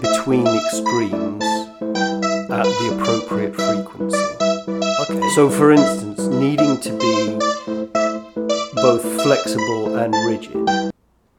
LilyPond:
<<
  \new Staff \with { instrumentName = "Supersaw synth" } { \time 4/4 \key a \dorian \tempo 4 = 110 e''16 r8 e''8 r16 b''16 r8. a''16 r8. g''16 r16 | e''16 r8 b'8 r16 d''16 r8. e''16 r8. d''16 r16 | e''16 r8 e''8 r16 b''16 r8. e''16 r4 r16 | e''16 r8 c''8 r16 d''16 r8. e''16 r8. d''16 r16 |
e''16 r8 e''8 r16 b''16 r8. a''16 r8. g''16 r16 | }
  \new Staff \with { instrumentName = "Tine electric piano" } { \time 4/4 \key a \dorian <a e' c''>16 r16 <a e' c''>16 r8 <a e' c''>16 r8 <a e' d''>16 r16 <a e' c''>16 r8 <a e' c''>16 <g e' b'>8~ | <g e' b'>16 r16 <g e' b'>16 r8 <g e' d''>16 r8 <g e' b'>16 r16 <g e' b'>16 r8 <g e' b'>16 r8 | <g e' b'>16 r16 <g e' b'>16 r8 <g e' b'>16 r8 <g e' b'>16 r16 <g e' b'>16 r8 <g e' b'>16 r8 | <a e' c''>16 r16 <a e' c''>16 r8 <a e' c''>16 r8 <a e' c''>16 r16 <a e' c''>16 r8 <a e' b'>16 r8 |
<a e' c''>16 r16 <a e' b'>16 r8 <a e' c''>16 r8 <a e' c''>16 r16 <a e' c''>16 r8 <a e' g'>16 <g e' b'>8 | }
>>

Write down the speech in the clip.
between extremes at the appropriate frequency. Okay. So, for instance, needing to be both flexible and rigid,